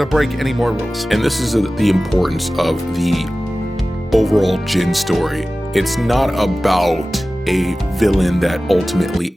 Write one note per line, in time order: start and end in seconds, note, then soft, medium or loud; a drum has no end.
0.00 0.13 C3 medium
0.00 0.11 G3 soft
0.00 0.14 G3 medium
0.00 0.12 C4 medium
0.00 0.11 E4 medium
0.00 0.10 G4 medium
0.00 0.11 C5 medium
0.00 0.10 E5 medium
0.00 0.13 E5 medium
0.00 0.13 G5 medium
0.00 0.10 C6 medium
0.10 1.08 A#1 loud
0.10 0.28 A#2 medium
0.10 0.28 F3 medium
0.10 0.43 A#3 medium
0.10 0.28 A#3 medium
0.10 0.29 D4 medium
0.10 0.28 F4 medium
0.10 2.10 A#4 medium
0.10 0.27 A#4 medium
0.10 2.10 D5 medium
0.10 2.10 D6 medium
0.10 kick medium
0.10 crash medium
0.16 0.50 C4 medium
0.26 1.57 F3 soft
0.26 0.61 D4 soft
0.26 0.61 F4 soft
0.26 0.60 A#4 medium
0.31 0.62 A#3 soft
0.44 0.76 A#3 medium
0.44 ride soft
0.49 0.84 A#3 medium
0.61 0.77 A#3 soft
0.61 1.91 D4 medium
0.61 0.78 D4 soft
0.61 0.79 F4 medium
0.61 0.78 A#4 medium
0.77 1.09 A#3 medium
0.77 1.11 A#3 medium
0.77 1.11 D4 medium
0.77 1.11 F4 medium
0.77 1.11 A#4 medium
0.77 ride medium
0.82 1.18 F4 medium
1.10 1.80 C2 medium
1.10 1.28 A#2 medium
1.10 1.28 F3 medium
1.10 1.43 A#3 medium
1.10 1.29 A#3 medium
1.10 1.28 D4 medium
1.10 1.27 F4 medium
1.10 1.26 A#4 medium
1.10 snare loud
1.10 ride medium
1.16 1.50 E4 loud
1.28 1.62 A#3 soft
1.28 1.61 D4 soft
1.28 1.60 F4 soft
1.28 1.59 A#4 medium
1.44 1.76 A#3 soft
1.44 1.81 D4 medium
1.44 ride soft
1.61 2.09 F3 medium
1.61 1.76 A#3 soft
1.61 1.77 D4 soft
1.61 1.78 F4 soft
1.61 1.78 A#4 medium
1.77 2.10 G1 medium
1.77 2.10 A#3 medium
1.77 2.11 A#3 medium
1.77 2.12 D4 medium
1.77 2.13 E4 medium
1.77 2.12 A#4 medium
1.77 ride medium
1.93 2.11 F4 medium
2.10 3.08 F1 loud
2.10 2.25 F3 medium
2.10 2.28 F3 medium
2.10 2.28 A3 medium
2.10 2.29 C4 medium
2.10 2.27 F4 medium
2.10 2.26 A4 medium
2.10 4.11 A4 medium
2.10 4.12 C5 medium
2.10 4.11 C6 medium
2.10 kick medium
2.10 ride medium
2.15 3.16 C4 medium
2.26 2.42 F3 soft
2.26 2.62 C4 soft
2.26 2.61 F4 medium
2.26 2.60 A4 soft
2.43 2.59 F3 medium
2.43 ride soft
2.60 2.75 F3 medium
2.60 2.78 C4 soft
2.60 2.78 F4 soft
2.60 2.78 A4 medium
2.77 2.93 F3 medium
2.77 3.10 A3 medium
2.77 3.10 C4 medium
2.77 3.11 F4 medium
2.77 3.11 A4 medium
2.77 ride medium
2.95 3.27 F3 medium
3.11 3.75 G1 medium
3.11 3.28 F3 medium
3.11 3.29 A3 medium
3.11 4.09 C4 medium
3.11 3.29 C4 medium
3.11 3.28 F4 medium
3.11 3.26 A4 medium
3.11 snare loud
3.11 ride medium
3.15 3.89 A3 loud
3.28 3.44 F3 medium
3.28 3.63 C4 soft
3.28 3.61 F4 soft
3.28 3.60 A4 medium
3.45 3.60 F3 medium
3.45 ride soft
3.61 3.77 F3 medium
3.61 3.77 C4 soft
3.61 3.78 F4 soft
3.61 3.79 A4 medium
3.78 4.11 F1 medium
3.78 3.93 F3 medium
3.78 4.11 A3 medium
3.78 4.11 C4 medium
3.78 4.12 F4 medium
3.78 4.12 A4 medium
3.78 kick medium
3.78 ride medium
3.95 4.12 F3 medium
4.11 5.09 G1 loud
4.11 4.26 G3 medium
4.11 4.29 G3 medium
4.11 4.50 C4 loud
4.11 4.29 D4 medium
4.11 4.28 G4 medium
4.11 4.26 A#4 medium
4.11 6.12 A#4 medium
4.11 6.12 D5 medium
4.11 6.12 G5 medium
4.11 6.12 D6 medium
4.11 kick medium
4.11 ride medium
4.27 4.43 G3 medium
4.27 4.62 D4 soft
4.27 4.61 G4 soft
4.27 4.59 A#4 medium
4.44 4.60 G3 medium
4.44 ride soft
4.49 4.83 A#3 loud
4.61 4.76 G3 medium
4.61 4.78 D4 soft
4.61 4.79 G4 medium
4.61 4.78 A#4 medium
4.78 4.93 G3 medium
4.78 5.11 G3 medium
4.78 5.11 D4 medium
4.78 5.12 G4 medium
4.78 5.47 G4 loud
4.78 5.12 A#4 medium
4.78 ride medium
4.95 5.27 G3 medium
5.12 5.76 A1 medium
5.12 5.29 G3 medium
5.12 5.30 D4 medium
5.12 6.10 D4 medium
5.12 5.29 G4 medium
5.12 5.27 A#4 medium
5.12 snare loud
5.12 ride medium
5.29 5.44 G3 medium
5.29 5.64 D4 soft
5.29 5.62 G4 medium
5.29 5.61 A#4 medium
5.46 5.60 G3 medium
5.46 ride soft
5.62 5.77 G3 medium
5.62 5.79 D4 soft
5.62 5.80 G4 soft
5.62 5.79 A#4 medium
5.79 6.12 A#1 medium
5.79 5.95 G3 medium
5.79 6.13 G3 medium
5.79 6.13 D4 medium
5.79 6.11 E4 loud
5.79 6.13 G4 medium
5.79 6.14 A#4 medium
5.79 ride medium
5.96 6.13 G3 soft
6.12 7.09 C2 medium
6.12 6.29 C3 medium
6.12 6.45 C3 medium
6.12 6.30 F3 medium
6.12 6.30 A3 medium
6.12 6.30 C4 medium
6.12 6.85 D4 loud
6.12 6.29 F4 medium
6.12 6.28 A4 medium
6.12 7.14 A4 medium
6.12 8.13 C5 medium
6.12 7.14 F5 medium
6.12 8.13 C6 medium
6.12 kick medium
6.12 ride medium
6.29 6.63 A3 soft
6.29 6.64 A3 soft
6.29 6.64 C4 medium
6.29 6.63 F4 soft
6.29 6.62 A4 medium
6.47 6.79 C3 medium
6.47 ride soft
6.63 6.95 A3 medium
6.63 6.79 A3 soft
6.63 6.80 C4 soft
6.63 6.80 F4 soft
6.63 6.80 A4 medium
6.80 7.12 C3 medium
6.80 7.14 A3 medium
6.80 7.14 C4 medium
6.80 7.15 F4 medium
6.80 7.15 A4 medium
6.80 ride medium
6.96 7.13 A3 medium
7.13 7.77 C2 medium
7.13 8.11 C3 medium
7.13 7.30 C3 medium
7.13 7.31 E3 medium
7.13 7.31 G3 medium
7.13 7.31 C4 medium
7.13 7.30 E4 medium
7.13 8.13 G4 medium
7.13 7.29 C5 medium
7.13 9.18 G5 medium
7.13 snare loud
7.13 ride medium
7.30 8.11 G3 medium
7.30 7.65 G3 soft
7.30 7.65 C4 soft
7.30 7.64 E4 medium
7.30 7.63 C5 medium
7.47 7.96 C4 medium
7.47 7.78 A5 medium
7.47 ride soft
7.64 7.79 G3 soft
7.64 7.80 C4 medium
7.64 7.81 E4 medium
7.64 8.12 G4 medium
7.64 7.81 C5 medium
7.79 8.12 C2 medium
7.79 8.13 E3 medium
7.79 8.14 G3 medium
7.79 8.14 C4 medium
7.79 8.14 E4 medium
7.79 8.15 C5 medium
7.79 8.11 F5 medium
7.79 kick medium
7.79 ride medium
7.97 8.13 C4 medium
8.13 9.10 D2 loud
8.13 8.30 D3 medium
8.13 8.45 D3 medium
8.13 8.31 F3 medium
8.13 8.31 A3 medium
8.13 8.50 C4 medium
8.13 8.30 D4 medium
8.13 8.30 E4 medium
8.13 9.18 A4 medium
8.13 8.28 A4 medium
8.13 9.18 E5 medium
8.13 9.18 D6 medium
8.13 kick medium
8.13 ride medium
8.29 8.65 A3 soft
8.29 8.64 D4 soft
8.29 8.63 E4 soft
8.29 8.62 A4 soft
8.29 9.18 A4 soft
8.47 8.80 D3 medium
8.47 8.83 A#3 loud
8.47 ride soft
8.63 8.97 A3 medium
8.63 8.79 A3 soft
8.63 8.80 D4 soft
8.63 8.81 E4 soft
8.63 8.80 A4 medium
8.80 9.14 D3 medium
8.80 9.13 A3 medium
8.80 9.14 D4 medium
8.80 9.17 F4 loud
8.80 9.15 A4 medium
8.80 ride medium
8.98 9.18 A3 medium
9.14 9.18 E2 medium
9.14 9.18 D3 medium
9.14 9.18 F3 medium
9.14 9.18 A3 medium
9.14 ride medium